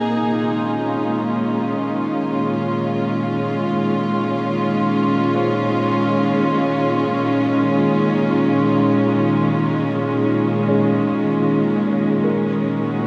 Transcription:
Already playing: string section A#3 D#4 G#4
0.03 string section A#2
0.16 string section D#3
0.29 string section F4
0.49 string section G#3
0.57 string section C#4
0.80 felt piano G#4
5.35 felt piano C5
10.68 felt piano G#4 C#5
12.24 felt piano A#4
12.86 string section F#4

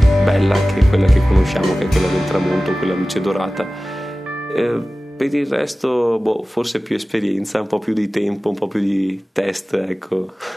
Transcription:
0.00 picked electric bass G1, twelve-string acoustic guitar G2 D3 G3 B3 D4 B4, overdriven electric guitar G3 B3 D4 B4, kick, open hi-hat
0.29 open hi-hat
0.40 twelve-string acoustic guitar G3 B3 D4 B4
0.53 twelve-string acoustic guitar G2 D3 G3 B3 D4 B4, cross-stick, open hi-hat
0.67 twelve-string acoustic guitar G3 B3 D4 B4
0.80 picked electric bass G2, twelve-string acoustic guitar G3 B3 D4 B4, kick, open hi-hat
1.07 picked electric bass B1, overdriven electric guitar G3 B3 D4 B4, kick, open hi-hat
1.35 picked electric bass D2, twelve-string acoustic guitar G3 B3 D4 B4, kick, open hi-hat
1.62 twelve-string acoustic guitar G2 D3 G3 B3 D4 B4, cross-stick, open hi-hat
1.77 twelve-string acoustic guitar G3 B3 D4 B4
1.89 picked electric bass D2, twelve-string acoustic guitar D3, overdriven electric guitar D3 D4, kick, ride
1.93 twelve-string acoustic guitar F3 C4, overdriven electric guitar F4 A4
2.01 twelve-string acoustic guitar D4 A4
2.51 clean electric guitar C5
2.68 clean electric guitar D5
3.55 clean electric guitar C5
3.85 clean electric guitar A4
4.26 clean electric guitar D5

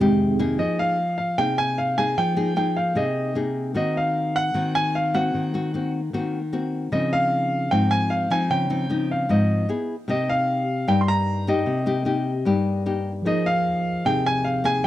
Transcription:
Already playing: tine electric piano F2 D#3 G#3 D#4 G4 G#4, nylon-string guitar C3
0.00 nylon-string guitar G#3 D#4 G4, tine electric piano C4
0.39 nylon-string guitar A#3 D#4 G#4
0.58 nylon-string guitar F3, grand piano D#5
0.79 grand piano F5
1.18 grand piano F5
1.38 nylon-string guitar C3 A#3 D#4 G#4, grand piano G5
1.58 grand piano G#5
1.78 grand piano F5
1.98 nylon-string guitar A#3 D#4 G#4, grand piano G#5
2.18 nylon-string guitar F3, grand piano G5
2.36 nylon-string guitar A#3 D#4 G#4
2.56 nylon-string guitar A#3 D#4 G#4, grand piano G5
2.77 grand piano F5
2.95 nylon-string guitar C3 A#3 D#4 G#4, grand piano D#5
3.35 nylon-string guitar A#3 D#4 G#4
3.74 nylon-string guitar D#3 A#3 C4 F#4, grand piano D#5
3.97 grand piano F5
4.36 grand piano F#5
4.54 nylon-string guitar D#3 A#3 C4 F#4
4.75 grand piano G#5
4.95 grand piano F5
5.14 nylon-string guitar A#3 C4 F#4, grand piano F#5
5.34 nylon-string guitar D#3
5.54 nylon-string guitar A#3 C4 F#4
5.74 nylon-string guitar A#3 C4 F#4
6.13 nylon-string guitar D#3 A#3 C4 F#4
6.53 nylon-string guitar A#3 C4 F#4
6.92 nylon-string guitar C#3 F3 C4 D#4, grand piano D#5
7.13 grand piano F5
7.71 nylon-string guitar G#2 F3 C4 D#4, grand piano G5
7.91 grand piano G#5
8.10 grand piano F5
8.30 nylon-string guitar F3 C4 D#4, grand piano G#5
8.50 nylon-string guitar C#3, grand piano G5
8.70 nylon-string guitar F3 C4 D#4
8.90 nylon-string guitar F3 C4 D#4
9.11 grand piano F5
9.29 nylon-string guitar G#2 F3 C4 D#4, grand piano D#5
9.69 nylon-string guitar B3 E4 G#4
10.08 nylon-string guitar C3 A#3 D#4 G4, grand piano D#5
10.29 grand piano F5
10.88 nylon-string guitar G2 A#3 D#4 G4, grand piano G5
11.01 grand piano C6
11.08 grand piano A#5
11.47 nylon-string guitar A#3 D#4 G4, grand piano D#5
11.66 nylon-string guitar C3
11.86 nylon-string guitar A#3 D#4 G4
12.05 nylon-string guitar A#3 D#4 G4
12.45 nylon-string guitar G2 A#3 D#4 G4
12.86 nylon-string guitar A#3 D#4 G4
13.22 tine electric piano F3 G#4 A#4, nylon-string guitar F3 A#3
13.26 nylon-string guitar D#4 G#4, tine electric piano C5 D#5, grand piano D#5
13.46 grand piano F5
14.05 nylon-string guitar C3 A#3 D#4 G#4, grand piano G5
14.26 grand piano G#5
14.44 grand piano F5
14.64 nylon-string guitar A#3 D#4 G#4, grand piano G#5

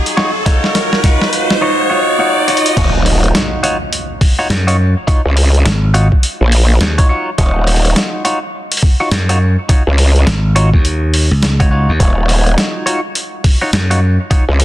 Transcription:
Already playing: clean electric guitar D#4 F4 F#4 C#5, riser
0.06 closed hi-hat
0.17 clean electric guitar D#4 F4 F#4 C#5, snare
0.46 clean electric guitar D#4 F4 F#4 C#5, kick, snare, closed hi-hat
0.64 snare
0.75 snare, closed hi-hat
0.93 snare
1.03 clean electric guitar D#4 F4 F#4 C#5, kick, snare, closed hi-hat
1.21 snare
1.33 closed hi-hat
1.50 snare
1.61 clean electric guitar D#4 F4 F#4 C#5
1.90 clean electric guitar D#4 F4 F#4 C#5
2.19 clean electric guitar D#4 F4 F#4 C#5
2.48 clean electric guitar D#4 F4 F#4 C#5, closed hi-hat
2.57 closed hi-hat
2.66 closed hi-hat
2.76 wobble bass D#1, clean electric guitar D#4 F4 F#4 C#5, kick, closed hi-hat, crash, impact
3.06 cross-stick, open hi-hat
3.24 closed hi-hat
3.35 snare, closed hi-hat
3.63 clean electric guitar D#4 F4 F#4 C#5, closed hi-hat
3.93 closed hi-hat
4.21 kick, open hi-hat
4.39 clean electric guitar D#4 F4 F#4 C#5
4.50 slap bass F#2, snare, closed hi-hat
4.67 clean electric guitar D#4 F4 F#4 C#5, closed hi-hat
5.07 clean electric guitar D#4 F4 F#4 C#5, kick, closed hi-hat
5.25 wobble bass C#2
5.37 cross-stick, open hi-hat
5.54 closed hi-hat
5.65 slap bass G#1, cross-stick, snare, closed hi-hat
5.94 clean electric guitar D#4 F4 F#4 C#5, closed hi-hat
6.12 kick
6.23 closed hi-hat
6.41 wobble bass A#1
6.52 open hi-hat
6.81 slap bass D#2, snare, closed hi-hat
6.98 clean electric guitar D#4 F4 F#4 C#5, kick, closed hi-hat
7.09 clean electric guitar D#4 F4 F#4 C#5
7.38 wobble bass D#1, clean electric guitar D#4 F4 F#4 C#5, kick, closed hi-hat
7.67 cross-stick, open hi-hat
7.76 open hi-hat
7.85 closed hi-hat, open hi-hat
7.91 open hi-hat
7.96 snare, closed hi-hat
8.25 clean electric guitar D#4 F4 F#4 C#5, closed hi-hat
8.72 closed hi-hat
8.77 open hi-hat
8.83 kick
9.00 clean electric guitar D#4 F4 F#4 C#5
9.11 slap bass F#2, snare, closed hi-hat
9.29 clean electric guitar D#4 F4 F#4 C#5, closed hi-hat
9.69 clean electric guitar D#4 F4 F#4 C#5, kick, closed hi-hat
9.87 wobble bass C#2
9.98 cross-stick, open hi-hat
10.16 closed hi-hat
10.27 slap bass G#1, cross-stick, snare, closed hi-hat
10.56 clean electric guitar D#4 F4 F#4 C#5, closed hi-hat
10.73 slap bass D#2, kick
10.85 closed hi-hat
11.14 open hi-hat
11.31 slap bass C#2
11.43 snare, closed hi-hat
11.60 clean electric guitar D#4 F4 F#4 C#5, kick, closed hi-hat
11.71 clean electric guitar D#4 F4 F#4 C#5
11.89 slap bass D#2
12.00 wobble bass D#1, clean electric guitar D#4 F4 F#4 C#5, kick, closed hi-hat
12.29 cross-stick, open hi-hat
12.47 closed hi-hat
12.58 snare, closed hi-hat
12.86 clean electric guitar D#4 F4 F#4 C#5, closed hi-hat
13.15 closed hi-hat
13.44 kick, open hi-hat
13.61 clean electric guitar D#4 F4 F#4 C#5
13.73 slap bass F#2, snare, closed hi-hat
13.90 clean electric guitar D#4 F4 F#4 C#5, closed hi-hat
14.31 clean electric guitar D#4 F4 F#4 C#5, kick, closed hi-hat
14.49 wobble bass C#2
14.60 cross-stick, open hi-hat

